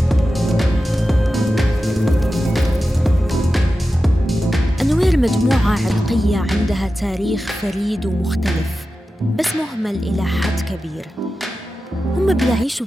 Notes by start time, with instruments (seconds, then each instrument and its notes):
0.10 fingered electric bass D2, tine electric piano F3 A3 C4 E4, kick, closed hi-hat
0.23 tine electric piano F3 A3 C4 G4
0.35 fingered electric bass A1, open hi-hat
0.48 fingered electric bass A1, tine electric piano F3 A3 C4 E4, closed hi-hat
0.60 fingered electric bass D2, tine electric piano F3 A3 C4 E4, kick, clap, closed hi-hat
0.85 fingered electric bass A1, open hi-hat
0.98 fingered electric bass A1, closed hi-hat
1.09 fingered electric bass A1, kick, closed hi-hat
1.33 fingered electric bass A2, tine electric piano G3 B3 C4 E4, open hi-hat
1.47 fingered electric bass A2, closed hi-hat
1.58 fingered electric bass A1, kick, clap
1.83 fingered electric bass A2, open hi-hat
1.96 fingered electric bass A2, closed hi-hat
2.07 tine electric piano F3 A3 C4 E4, kick, closed hi-hat
2.20 tine electric piano F3 A3 C4 G4
2.32 fingered electric bass A1, open hi-hat
2.45 fingered electric bass A1, tine electric piano F3 A3 C4 E4, closed hi-hat
2.57 fingered electric bass D2, tine electric piano F3 A3 C4 E4, kick, clap, closed hi-hat
2.81 fingered electric bass E1, open hi-hat
2.94 fingered electric bass E1, closed hi-hat
3.06 fingered electric bass E2, kick, closed hi-hat
3.30 fingered electric bass E1, tine electric piano G3 B3 D4 E4, open hi-hat
3.44 fingered electric bass E1, closed hi-hat
3.55 fingered electric bass E2, kick, clap
3.80 fingered electric bass E1, open hi-hat
3.93 fingered electric bass E1, closed hi-hat
4.04 fingered electric bass D2, tine electric piano F3 A3 C4 E4, kick, closed hi-hat
4.17 tine electric piano F3 A3 C4 G4
4.29 fingered electric bass A1, open hi-hat
4.41 fingered electric bass A1, tine electric piano F3 A3 C4 E4, closed hi-hat
4.53 fingered electric bass D2, tine electric piano F3 A3 C4 E4, kick, clap, closed hi-hat
4.78 fingered electric bass A1, open hi-hat
4.91 fingered electric bass A1, closed hi-hat
5.03 fingered electric bass A1, kick, closed hi-hat
5.27 fingered electric bass A2, tine electric piano G3 B3 C4 E4, open hi-hat
5.41 fingered electric bass A2, closed hi-hat
5.52 fingered electric bass A1, kick, snare, clap, closed hi-hat
5.65 snare
5.76 fingered electric bass A2, open hi-hat
5.90 fingered electric bass A2, snare, closed hi-hat
6.01 tine electric piano D2 F3 A3 C4 E4, impact
6.14 tine electric piano D2 F3 A3 C4 G4
6.38 tine electric piano D2 F3 A3 C4 E4
6.50 tine electric piano D2 F3 A3 C4 E4, clap
7.24 tine electric piano G3 B3 D4 E4
7.48 clap
7.97 tine electric piano D2 F3 A3 C4 E4
8.11 tine electric piano D2 F3 A3 C4 G4
8.35 tine electric piano D2 F3 A3 C4 E4
8.47 tine electric piano D2 F3 A3 C4 E4, clap
9.20 tine electric piano A2 G3 B3 C4 E4
9.45 clap
9.94 tine electric piano D2 F3 A3 C4 E4, riser
10.07 tine electric piano D2 F3 A3 C4 G4
10.32 tine electric piano D2 F3 A3 C4 E4
10.43 tine electric piano D2 F3 A3 C4 E4, clap
11.17 tine electric piano G3 B3 D4 E4
11.42 clap
11.91 tine electric piano D2 F3 A3 C4 E4
12.04 tine electric piano D2 F3 A3 C4 G4
12.28 tine electric piano D2 F3 A3 C4 E4
12.40 tine electric piano D2 F3 A3 C4 E4, clap